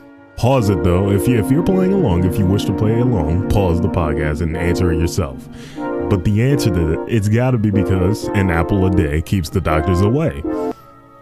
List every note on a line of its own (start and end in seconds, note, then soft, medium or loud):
0.59 4.49 D3 medium
0.59 4.25 A#3 medium
0.59 4.24 C4 medium
0.59 4.49 C4 medium
0.59 4.24 D4 medium
0.59 4.24 F4 medium
0.59 4.25 A#4 medium
4.53 5.06 C4 medium
4.53 5.06 D4 medium
4.53 5.06 F4 medium
4.53 5.06 A#4 medium
5.76 6.15 C4 medium
5.76 6.16 D4 medium
5.76 6.16 F4 medium
5.76 6.16 A#4 loud
6.49 7.02 C4 medium
6.49 7.03 D4 medium
6.49 7.03 F4 medium
6.49 7.03 A#4 medium
7.72 8.12 C4 medium
7.72 8.12 D4 medium
7.72 8.12 F4 medium
7.72 8.12 A#4 loud
8.22 9.00 C4 medium
8.22 9.00 D#4 medium
8.22 9.01 F4 medium
8.22 9.01 A4 loud
9.69 10.09 C4 medium
9.69 10.09 D#4 medium
9.69 10.09 F4 medium
9.69 10.09 C5 medium
10.43 10.72 C4 medium
10.43 10.72 D#4 medium
10.43 10.72 F4 medium
10.43 10.72 A4 medium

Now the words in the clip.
Pause it though. If you if you're playing along, if you wish to play along, pause the podcast and answer it yourself. But the answer to it, it's got to be because an apple a day keeps the doctors away.